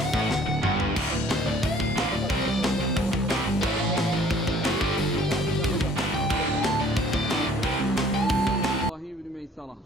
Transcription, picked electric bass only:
0.00 0.12 D1 medium
0.13 0.29 A1 medium
0.30 0.45 D1 medium
0.47 0.62 D1 medium
0.63 0.94 G1 medium
0.96 1.07 D1 loud
1.13 1.23 D1 medium
1.30 1.40 D2 medium
1.45 1.56 D1 medium
1.63 1.74 D1 medium
1.80 1.91 D1 medium
1.95 2.06 A1 medium
2.13 2.23 D1 medium
2.29 2.40 C2 loud
2.46 2.57 C2 medium
2.62 2.73 C2 medium
2.78 2.89 C2 medium
2.97 3.07 E1 medium
3.13 3.24 C2 medium
3.29 3.40 C2 medium
3.45 3.63 G1 medium
3.63 3.74 A1 medium
3.78 3.89 A1 medium
3.97 4.07 A2 medium
4.12 4.23 A1 medium
4.31 4.41 A1 medium
4.47 4.58 A1 loud
4.63 4.74 F#1 medium
4.81 4.91 G1 medium
4.97 5.08 G1 loud
5.14 5.24 G1 medium
5.30 5.40 G1 medium
5.47 5.57 G1 medium
5.64 5.74 B1 medium
5.81 5.91 G1 medium
5.96 6.07 G1 medium
6.12 6.23 C#2 medium
6.30 6.41 D1 medium
6.46 6.57 D1 medium
6.64 6.74 D2 medium
6.80 6.91 D1 medium
6.96 7.07 D1 medium
7.13 7.24 D1 medium
7.29 7.40 A1 medium
7.46 7.57 D1 medium
7.64 7.74 C2 medium
7.80 7.90 C2 medium
7.96 8.07 C2 medium
8.12 8.23 C2 medium
8.30 8.40 E1 medium
8.47 8.57 C2 medium
8.63 8.74 C2 medium
8.81 8.89 E1 medium

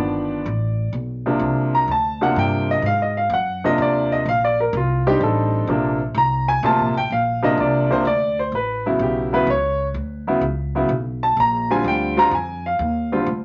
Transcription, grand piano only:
0.00 0.43 D#3 medium
0.00 0.43 F3 medium
0.00 0.43 B3 medium
0.00 0.43 D4 medium
0.00 0.91 D5 medium
1.26 1.85 C3 medium
1.26 1.85 F3 medium
1.26 1.85 A#3 medium
1.26 1.85 D4 medium
1.75 1.88 A#5 medium
1.91 2.21 A5 loud
2.21 2.80 C3 medium
2.21 2.80 F3 medium
2.21 2.80 A#3 medium
2.21 2.80 D4 medium
2.21 2.36 F#5 loud
2.39 2.69 G5 loud
2.71 2.84 D#5 loud
2.86 3.00 F5 loud
3.02 3.16 D#5 medium
3.17 3.31 F5 medium
3.33 3.64 F#5 loud
3.64 4.23 C3 medium
3.64 4.23 F3 medium
3.64 4.23 A#3 medium
3.64 4.23 D4 medium
3.64 3.79 D#5 loud
3.82 4.11 D5 medium
4.12 4.26 D#5 medium
4.29 4.42 F5 loud
4.45 4.58 D5 medium
4.60 4.74 A#4 medium
4.77 5.06 F4 medium
5.07 5.65 G3 medium
5.07 5.65 C4 medium
5.07 5.65 D4 medium
5.07 5.66 D#4 medium
5.07 5.20 G4 loud
5.23 5.98 A4 medium
5.68 5.97 C3 medium
5.68 5.98 F3 medium
5.68 5.98 A#3 medium
5.68 5.98 D4 medium
6.18 6.48 A#5 loud
6.48 6.62 G#5 loud
6.63 6.92 C3 medium
6.63 6.93 F3 medium
6.63 6.93 A#3 medium
6.63 6.93 F4 medium
6.63 6.96 A5 loud
6.97 7.11 G5 loud
7.12 7.43 F5 loud
7.43 7.87 C3 medium
7.43 7.87 F3 medium
7.43 7.87 A#3 medium
7.43 7.87 D4 medium
7.43 7.58 D#5 loud
7.60 7.90 D5 medium
7.90 8.04 C3 medium
7.90 8.03 F3 medium
7.90 8.04 A#3 medium
7.90 8.04 D4 medium
7.90 8.05 C5 loud
8.07 8.37 D5 loud
8.39 8.53 C5 medium
8.55 8.85 B4 medium
8.86 9.30 C#3 medium
8.86 9.30 F#3 medium
8.86 9.30 B3 medium
8.86 9.30 E4 medium
9.02 9.33 G4 medium
9.33 9.46 C#3 medium
9.33 9.46 F#3 medium
9.33 9.46 B3 medium
9.33 9.46 E4 medium
9.33 9.47 B4 loud
9.50 9.86 C#5 medium
10.27 10.41 C#3 medium
10.27 10.40 F#3 medium
10.27 10.41 B3 medium
10.27 10.41 E4 medium
10.75 10.88 C#3 medium
10.75 10.88 F#3 medium
10.75 10.88 B3 medium
10.75 10.89 E4 medium
11.23 11.37 A5 loud
11.40 11.70 A#5 loud
11.70 12.14 D3 medium
11.70 12.14 G3 medium
11.70 12.14 C4 medium
11.70 12.14 F4 medium
11.70 11.85 G#5 loud
11.88 12.18 G5 loud
12.17 12.30 D3 medium
12.17 12.30 G3 medium
12.17 12.30 C4 medium
12.17 12.30 F4 medium
12.17 12.32 A#5 loud
12.35 12.65 G#5 medium
12.66 13.09 F5 medium
13.12 13.25 D3 medium
13.12 13.25 G3 medium
13.12 13.25 C4 medium
13.12 13.25 F4 medium

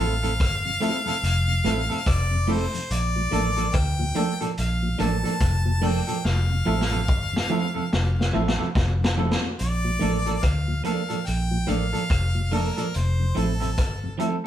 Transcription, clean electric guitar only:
0.00 0.13 A3 medium
0.00 0.13 C4 medium
0.00 0.14 E4 medium
0.00 0.14 A4 medium
0.23 0.31 A3 medium
0.23 0.31 C4 medium
0.23 0.31 E4 medium
0.23 0.31 A4 medium
0.80 0.96 A3 medium
0.80 0.97 C4 medium
0.80 0.97 E4 medium
0.80 0.97 A4 medium
1.07 1.15 A3 medium
1.07 1.15 C4 medium
1.07 1.15 E4 medium
1.07 1.14 A4 medium
1.64 1.80 A3 medium
1.64 1.80 C4 medium
1.64 1.80 E4 medium
1.64 1.81 A4 medium
1.90 1.98 A3 medium
1.90 1.98 C4 medium
1.90 1.98 E4 medium
1.90 1.98 A4 medium
2.47 2.63 A3 medium
2.47 2.64 C4 medium
2.47 2.64 E4 medium
2.47 2.64 A4 medium
3.32 3.47 F3 medium
3.32 3.47 A#3 medium
3.32 3.48 D4 medium
3.32 3.48 A4 loud
3.57 3.66 F3 medium
3.57 3.65 A#3 medium
3.57 3.65 D4 medium
3.57 3.65 A4 medium
4.15 4.31 F3 medium
4.15 4.31 A#3 medium
4.15 4.31 D4 medium
4.15 4.31 A4 medium
4.41 4.49 F3 medium
4.41 4.49 A#3 medium
4.41 4.49 D4 medium
4.41 4.49 A4 medium
4.99 5.14 F3 medium
4.99 5.14 A#3 medium
4.99 5.15 D4 loud
4.99 5.15 A4 medium
5.24 5.33 F3 medium
5.24 5.33 A#3 medium
5.24 5.32 D4 medium
5.24 5.32 A4 medium
5.82 5.98 F3 medium
5.82 5.98 A#3 medium
5.82 5.98 D4 medium
5.82 5.98 A4 medium
6.07 6.16 F3 medium
6.07 6.16 A#3 soft
6.07 6.16 D4 medium
6.07 6.15 A4 medium
6.66 6.81 F3 medium
6.66 6.82 C4 medium
6.66 6.82 E4 loud
6.66 6.82 A4 loud
6.91 7.00 F3 medium
6.91 7.00 C4 medium
6.91 7.00 E4 medium
6.91 6.99 A4 medium
7.49 7.65 F3 medium
7.49 7.65 C4 medium
7.49 7.66 E4 medium
7.49 7.66 A4 medium
7.75 7.84 F3 medium
7.75 7.83 C4 medium
7.75 7.83 E4 medium
7.75 7.83 A4 medium
8.33 8.49 F3 medium
8.33 8.49 C4 medium
8.33 8.49 E4 medium
8.33 8.50 A4 loud
8.58 8.67 F3 medium
8.58 8.67 C4 medium
8.58 8.67 E4 medium
8.58 8.67 A4 medium
9.17 9.33 F3 medium
9.17 9.33 C4 medium
9.17 9.33 E4 medium
9.17 9.33 A4 medium
10.00 10.16 F3 medium
10.00 10.16 A#3 medium
10.00 10.17 D4 medium
10.00 10.17 A4 medium
10.26 10.35 F3 medium
10.26 10.35 A#3 medium
10.26 10.35 D4 medium
10.26 10.34 A4 medium
10.84 11.00 F3 medium
10.84 11.00 A#3 medium
10.84 11.01 D4 medium
10.84 11.01 A4 medium
11.09 11.18 F3 soft
11.09 11.18 A#3 medium
11.09 11.18 D4 soft
11.09 11.17 A4 medium
11.67 11.83 F3 medium
11.67 11.83 A#3 medium
11.67 11.84 D4 medium
11.67 11.84 A4 medium
11.93 12.02 F3 soft
11.93 12.02 A#3 soft
11.93 12.01 D4 medium
11.93 12.01 A4 medium
12.51 12.67 F3 medium
12.51 12.68 A#3 medium
12.51 12.68 D4 medium
12.51 12.68 A4 medium
12.77 12.86 F3 medium
12.77 12.86 A#3 medium
12.77 12.85 D4 medium
12.77 12.85 A4 medium
13.35 13.51 F3 medium
13.35 13.51 C4 medium
13.35 13.52 E4 medium
13.35 13.52 A4 medium
13.60 13.69 F3 soft
13.60 13.69 C4 medium
13.60 13.69 E4 medium
13.60 13.69 A4 medium
14.18 14.34 F3 medium
14.18 14.35 C4 medium
14.18 14.35 E4 medium
14.18 14.35 A4 medium

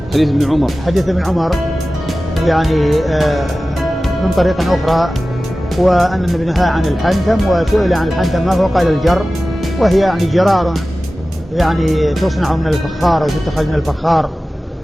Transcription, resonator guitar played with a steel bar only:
0.00 1.21 D#4 medium
1.52 1.91 E4 medium
1.94 2.33 F#4 medium
2.36 2.44 E4 medium
2.64 3.22 D#4 medium
3.20 3.78 C#4 medium
3.76 4.02 E4 medium
4.04 4.62 E4 medium
4.60 6.24 C#4 medium
6.57 6.99 E4 medium
6.99 7.38 F#4 medium
7.41 7.68 E4 medium
7.68 8.10 D#4 medium
8.11 8.80 E4 medium
8.80 9.09 F#4 medium
9.08 11.00 G#4 medium
11.60 12.18 C4 medium
12.16 12.72 D#4 medium
12.73 13.30 D#4 medium
13.29 13.81 F#4 medium

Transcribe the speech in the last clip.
حديث ابن عمر. حديث ابن عمر يعني من طريق أخرى وأن النبي نهى عن الحنتم وسئل عن الحنتم ما هو؟ قال الجر. وهي يعني جرار يعني تصنع من الفخار أو تتخذ من الفخار.